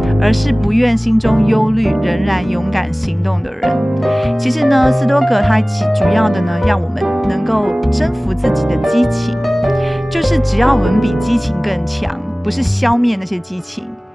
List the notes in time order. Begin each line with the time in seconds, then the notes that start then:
Already playing: D#3 F3 G#3 C4
0.03 G#1
0.63 A#1
1.23 C2 D#3 G3 A#3 D4
1.83 D2 G3 A#3 D4 D#4
2.43 D#2
3.03 G2
3.44 muted upright bass stroke
3.63 G#2 D#3 G3 A#3 C4 C5 F5
4.03 G4 C5 D#5
4.23 A#2
4.62 D5
4.82 C3 G4 C5 D#5
5.21 F5
5.37 D#5
5.41 G#2 F5
5.81 D#5
6.01 G2 F3 G#3 B3 D4 F4 B4 D5
6.62 F2 B4
7.01 B3 D4 G4
7.23 D#2
7.63 B3 F4 G#4, muted upright bass stroke
7.83 D2
8.04 B1
8.23 G1
8.43 C2 D#3 G3 A#3 D4 D#4 G4 C5
8.83 G4 A#4 D5, muted upright bass stroke
9.04 A#1
9.44 D#5
9.63 F1 G4 G#4 D5
10.23 G1 C5
10.63 D4 F4 B4
10.83 B1 D3 F3 G#3 B3
11.44 D2
12.05 F2
12.65 G2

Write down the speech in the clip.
而是不愿心中忧虑，仍然勇敢行动的人。其实呢，斯多格他其主要的呢，让我们能够征服自己的激情。就是只要我们比激情更强，不是消灭那些激情，